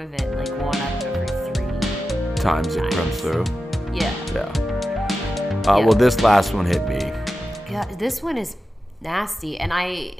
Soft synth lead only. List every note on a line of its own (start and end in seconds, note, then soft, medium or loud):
0.19 0.57 C5 loud
0.59 1.02 F5 loud
1.00 1.27 C5 loud
1.27 1.53 C5 loud
1.55 2.11 D5 loud
2.09 2.38 C5 medium
2.37 3.46 A#4 medium
4.55 4.98 D5 loud
4.96 5.36 G5 loud
5.37 5.49 D5 medium
5.64 6.42 D5 medium
6.73 7.78 D#5 loud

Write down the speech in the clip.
of it like one out of every three. Times it comes through. Yeah. Yeah. Uh, Yeah. Well, this last one hit me. God, this one is nasty, and I